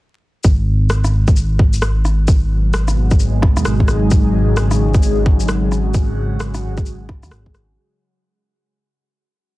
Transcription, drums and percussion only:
0.44 kick loud
0.44 shaker medium
0.90 cross-stick loud
0.90 shaker medium
1.04 cross-stick medium
1.04 shaker medium
1.28 kick medium
1.28 shaker soft
1.36 shaker medium
1.59 kick loud
1.73 shaker medium
1.82 cross-stick loud
1.82 shaker medium
2.05 cross-stick soft
2.05 shaker soft
2.28 kick loud
2.28 shaker medium
2.74 cross-stick loud
2.74 shaker medium
2.88 cross-stick soft
2.88 shaker medium
3.11 kick loud
3.11 shaker soft
3.20 shaker medium
3.42 kick loud
3.42 cross-stick medium
3.57 cross-stick medium
3.57 shaker medium
3.65 cross-stick loud
3.65 shaker medium
3.80 kick medium
3.88 cross-stick medium
3.88 shaker soft
4.11 kick loud
4.11 shaker medium
4.57 cross-stick loud
4.57 shaker medium
4.71 cross-stick soft
4.71 shaker medium
4.94 kick loud
4.94 shaker soft
5.03 shaker medium
5.26 kick loud
5.40 shaker medium
5.49 cross-stick loud
5.49 shaker medium
5.72 cross-stick soft
5.72 shaker soft
5.94 kick loud
5.94 shaker medium
6.40 cross-stick loud
6.40 shaker medium
6.55 cross-stick soft
6.55 shaker medium
6.77 kick loud
6.77 shaker soft
6.86 shaker medium
7.09 kick loud
7.09 cross-stick medium
7.23 cross-stick medium
7.23 shaker medium
7.31 cross-stick loud
7.31 shaker medium
7.46 kick medium
7.55 cross-stick medium
7.55 shaker soft

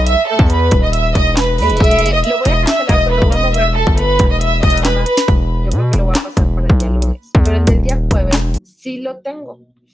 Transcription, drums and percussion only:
0.07 closed hi-hat medium
0.39 kick medium
0.50 closed hi-hat medium
0.71 kick loud
0.71 closed hi-hat medium
0.93 closed hi-hat medium
1.15 kick medium
1.15 closed hi-hat medium
1.37 snare loud
1.37 clap medium
1.37 closed hi-hat medium
1.58 open hi-hat medium
1.70 closed hi-hat medium
1.77 kick loud
1.77 closed hi-hat medium
1.84 closed hi-hat medium
1.91 closed hi-hat medium
1.99 closed hi-hat medium
2.06 closed hi-hat medium
2.24 closed hi-hat medium
2.45 closed hi-hat medium
2.67 snare loud
2.67 clap loud
2.67 closed hi-hat medium
2.89 kick medium
2.89 closed hi-hat medium
3.22 kick medium
3.32 closed hi-hat medium
3.54 closed hi-hat medium
3.87 kick loud
3.98 closed hi-hat medium
4.19 kick medium
4.19 closed hi-hat medium
4.41 closed hi-hat medium
4.63 kick medium
4.63 closed hi-hat soft
4.70 closed hi-hat medium
4.77 closed hi-hat medium
4.85 snare loud
4.85 clap medium
4.85 closed hi-hat medium
5.06 closed hi-hat medium
5.17 snare medium
5.17 closed hi-hat medium
5.28 kick loud
5.28 closed hi-hat soft
5.71 closed hi-hat medium
5.93 closed hi-hat medium
6.15 snare loud
6.15 clap loud
6.15 closed hi-hat medium
6.37 kick medium
6.37 closed hi-hat medium
6.70 kick loud
6.80 closed hi-hat medium
7.02 closed hi-hat medium
7.35 kick loud
7.45 closed hi-hat medium
7.67 kick loud
7.67 closed hi-hat medium
7.89 closed hi-hat medium
8.11 kick medium
8.11 closed hi-hat medium
8.32 snare loud
8.32 clap medium
8.32 closed hi-hat medium
8.54 open hi-hat medium

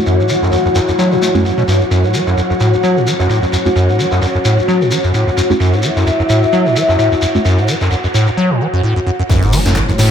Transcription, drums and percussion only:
0.06 ride medium
0.06 shekere medium
0.20 shekere soft
0.29 ride medium
0.29 shekere medium
0.43 snare soft
0.43 shekere soft
0.52 ride medium
0.52 shekere medium
0.66 shekere soft
0.75 snare medium
0.75 ride medium
0.75 shekere medium
0.88 ride soft
0.88 shekere soft
0.99 snare medium
0.99 ride medium
0.99 shekere medium
1.12 shekere soft
1.22 ride medium
1.22 shekere medium
1.35 shekere soft
1.45 ride medium
1.45 shekere soft
1.58 shekere soft
1.68 ride medium
1.68 shekere medium
1.81 shekere soft
1.91 ride medium
1.91 shekere soft
2.04 shekere soft
2.14 ride medium
2.14 shekere medium
2.27 snare soft
2.27 shekere soft
2.37 ride medium
2.37 shekere soft
2.50 shekere soft
2.60 ride medium
2.60 shekere medium
2.73 shekere soft
2.83 ride medium
2.83 shekere soft
2.97 shekere soft
3.07 ride medium
3.07 shekere medium
3.19 snare medium
3.19 shekere soft
3.29 ride medium
3.29 shekere soft
3.43 shekere soft
3.52 ride medium
3.52 shekere medium
3.66 shekere soft
3.76 ride medium
3.76 shekere soft
3.89 shekere soft
3.99 ride medium
3.99 shekere medium
4.11 snare medium
4.11 shekere soft
4.22 ride medium
4.22 shekere soft
4.35 shekere soft
4.45 ride medium
4.45 shekere medium
4.57 ride soft
4.57 shekere soft
4.68 ride medium
4.68 shekere soft
4.82 shekere soft
4.91 ride medium
4.91 shekere medium
5.04 shekere soft
5.14 ride medium
5.14 shekere soft
5.28 shekere soft
5.37 ride medium
5.37 shekere medium
5.51 shekere soft
5.60 ride medium
5.60 shekere soft
5.73 shekere soft
5.83 ride medium
5.83 shekere medium
5.97 snare soft
5.97 shekere soft
6.07 ride medium
6.07 shekere soft
6.20 shekere soft
6.29 ride medium
6.29 shekere medium
6.43 shekere soft
6.53 ride medium
6.53 shekere soft
6.66 shekere soft
6.75 ride medium
6.75 shekere medium
6.89 snare medium
6.89 shekere soft
6.99 ride medium
6.99 shekere soft
7.12 shekere soft
7.22 ride medium
7.22 shekere medium
7.35 shekere soft
7.45 ride medium
7.45 shekere soft
7.58 shekere soft
7.68 ride medium
7.68 shekere medium
7.81 snare soft
7.81 shekere soft
7.91 ride medium
7.91 shekere soft
8.04 shekere soft
8.15 ride medium
8.15 shekere medium
8.27 ride soft
8.27 shekere soft
9.30 kick loud
9.30 closed hi-hat medium
9.30 crash loud
9.30 ride loud
9.30 shekere medium
9.43 closed hi-hat soft
9.43 shekere soft
9.52 open hi-hat loud
9.52 ride medium
9.52 shekere medium
9.66 snare medium
9.66 snare soft
9.66 closed hi-hat soft
9.66 shekere soft
9.76 kick loud
9.76 snare loud
9.76 clap loud
9.76 closed hi-hat medium
9.76 ride medium
9.76 shekere medium
9.88 closed hi-hat soft
9.88 shekere soft
9.98 snare medium
9.98 open hi-hat loud
9.98 ride medium
9.98 shekere medium
10.05 snare medium
10.05 ride medium

